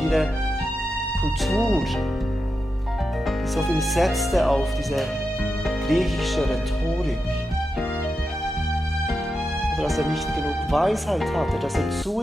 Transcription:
Already playing: G2 C4 G4 A#4 D#5 F5
0.08 G1
0.34 G5
0.61 G1 A#5
1.15 F1
1.39 G1 G2 C4 G4 A#4 D5
1.44 A#5
1.81 F1
1.94 C4 G4 A#4 D#5
2.20 G1
2.86 F5 A#5
2.98 A#1 D5 G5
3.13 A#4 D#5
3.26 G#1 G#2 C4 G#4 A#4 D#5
3.56 G#5
3.93 A#1
4.05 C4 G#4 A#4 D#5 F5
4.33 G#1 D#5
4.39 D5
4.49 D#5
4.85 G#1
5.38 G1 G#2
5.65 G#1 C4 G#4 A#4 D#5
6.06 G#1
6.18 C4 G#4 A#4 D#5
6.45 G#1
7.24 A#1 D#5
7.51 D2 G5
7.76 D#2 A#3 D#4 F4 G4 D#5 F5
8.04 D#5
8.18 D2
8.29 G5
8.57 D#2
8.83 G5
9.08 D#2 G3 A#3 F4 F5
9.36 G#5
9.63 D2
9.89 D#2 A#3 D#4 F4 G4 D#5 G5
10.28 D2
10.69 D#2
11.20 A#3 F4 G4 A#4 A#5
11.48 G2 F5
11.74 F2 C4 F4 G#4 F5

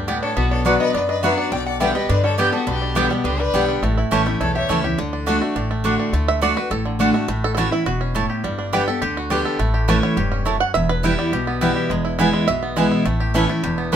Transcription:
Already playing: D2 G3 D4
0.08 A2 B3 G4 D5 G5
0.22 D4 A4 C#5
0.37 B1 B2 B3 F#4 B4
0.51 D4 A4 C#5
0.65 F#3 B3 D4 F#4 B4 D5 F#5
0.80 B3 B4 D#5
0.94 F#2 D4 B4 D5
1.09 D4 B4 D#5
1.23 F#3 B3 D4 F#4 B4 D5 E5 F#5
1.37 D4 D5 F#5
1.52 B1 B2 D3 D5 G5
1.66 D5 F#5
1.80 D3 G3 B3 G4 B4 D5 E5 G5
1.95 G3 B3 G4 B4 D#5
2.09 G2 D3 D4 B4 D5
2.23 G3 A4 C#5
2.38 D3 G3 B3 G4 B4 D5 G5
2.52 B3 D4 F#4 G4 A4
2.67 B1 B2 D3 G4 B4
2.82 D4
2.95 D3 G3 B3 G4 D5 G5
3.10 G3 B3 G4
3.24 C#2 D3 D4 G4 B4
3.39 G3 B4 D5
3.53 B1 D3 G3 B3 G4 D5 G5
3.69 D4
3.82 A1 A2 A3
3.98 E4
4.11 A1 E3 A3 C#4 E4 G4 C#5 A5
4.26 A3 C#4 E4
4.40 B1 E2 E4 A4 C#5
4.55 G4 C#5 E5
4.69 C#2 E3 A3 C#4 E4 C#5 A5
4.84 C#4 E4 G4
4.98 D2 D3
5.13 D4
5.26 D3 A3 D4 F#4 D5 F#5
5.41 A3 D4 F#4
5.56 A1 A2 D4
5.71 A3
5.84 D3 A3 D4 F#4 D5 F#5
5.99 D4
6.13 D2 D3 A3
6.28 E5
6.41 D3 A3 D4 F#4 D5 F#5
6.56 D4 F#4 B4
6.70 A1 A2 A4
6.85 D3
6.99 D3 A3 D4 F#4 D5 F#5
7.14 A3 D4 F#4
7.28 A1 A2 A3
7.44 A4
7.55 E3 A3 C#4 E4 F#4 A4 C#5 A5
7.59 E4
7.71 C#4 E4
7.86 E1 B2 F#4
8.01 C#4
8.15 A2 A3 E4 C#5 A5
8.30 G4
8.44 G1 G2 G3
8.59 D4
8.73 D3 G3 B3 G4 B4 D5 G5
8.88 B3 G4 A4
9.02 D2 D3 G4
9.17 F#4
9.30 D3 G3 B3 D4 G4 D5 G5
9.45 A4
9.59 A1 A2 A3
9.74 G4
9.88 E3 A3 C#4 E4 B4 C#5 A5
10.03 C#5
10.17 E1 G2 G4
10.32 C#4
10.45 F#2 A3 E4 C#5 A5
10.60 F#5
10.74 E1 E2 E5
10.89 B4
11.03 E3 G3 B3 E4 B4 G5
11.19 G3
11.32 B1 B2 G4
11.47 B3
11.61 E3 G3 B3 E4 B4 G5
11.76 G4
11.90 E1 E2 G#3
12.05 E4
12.19 E3 G#3 B3 E4 B4 G#5
12.33 G#3
12.47 B1 B2 E5
12.63 B3
12.76 E3 G#3 B3 E4 B4 G#5
12.92 E4
13.05 A1 A2 A3
13.20 G4
13.34 E3 B3 C#4 E4 A4 E5 B5
13.49 A3 C#4 E4
13.63 E1 E2 G4
13.78 B3
13.92 E3 C#4

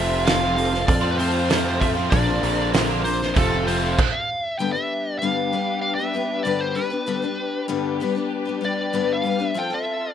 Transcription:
Already playing: F1 F2 C3 F3 A3 C4 F4 A4 C5 E5
0.25 F2 C3 F3 A3 C4 F4 A4 F5, snare, open hi-hat
0.40 F3 A3 C4 F4
0.56 F3 C4 F4 F5, muted overdriven electric guitar stroke, open hi-hat
0.60 A4
0.74 snare
0.87 F2 D5, kick, open hi-hat
1.01 F3 A3 C4 F4 A4
1.06 C4
1.11 B4
1.18 F3 A3 C4 F4 A4 C5, open hi-hat
1.48 F2 C3 F3 A3 C4 F4 A4, snare, open hi-hat
1.64 F3 A3 C4 F4
1.79 F3 A3 C4 F4 A4 E5, kick, open hi-hat
1.95 F3 A3 C4 F4 A4
2.10 A#1 A#2 D3 F3 A#3 C4 D4 F4 A#4 C5 D5, kick, open hi-hat
2.26 F3 C4 D4 A#4
2.41 A#1 D3 A#3 D4 F4, open hi-hat
2.71 A#2 D3 F3 A#3 C4 D4 F4, snare, open hi-hat
2.76 A#4
2.87 A#3 D4 F4
3.03 F3 C4 D4 A#4 C5, muted overdriven electric guitar stroke, open hi-hat
3.22 snare
3.34 F1 F2 C3 F3 A3 C4 F4 A4 C5, kick, open hi-hat
3.49 F3 A3 C4 F4 A4
3.54 C4
3.65 F3 A3 C4 F4 C5, open hi-hat
3.70 A4
3.99 kick, crash
4.12 F5
4.59 G2 D3 G3 B3 D4 G4 B4 G5
4.73 D4 B4 E5
4.77 G3 B3
5.19 G2 D3 G3 F5
5.23 B3 D4 B4
5.53 G3 B3 D4 B4
5.82 F5
5.95 B4 E5
6.00 G3 B3 D4
6.14 G3 B3 D4 B4
6.43 G2 D3 G3 B3 D4 B4 D5
6.61 C5
6.75 G3 B3 D4 B4
6.90 G3 B3 D4 B4
7.06 G2 D3 G3 B3 D4 G4 B4
7.22 G3 B3 D4 B4
7.68 G2 D3 G3 B3 D4 B4
8.00 G3 B3 D4 B4
8.15 G3 B3 D4 B4
8.45 G3 B3 D4 B4
8.61 G3 B3 D4 B4
8.65 D5
8.93 G2 D3 G3 B3 D4 B4
9.13 F5
9.23 G3 B3 D4 B4
9.39 G3 B3 D4 B4
9.47 E5
9.54 F3 C4 F4 A4 C5 G5
9.70 C4 F4 A4 E5

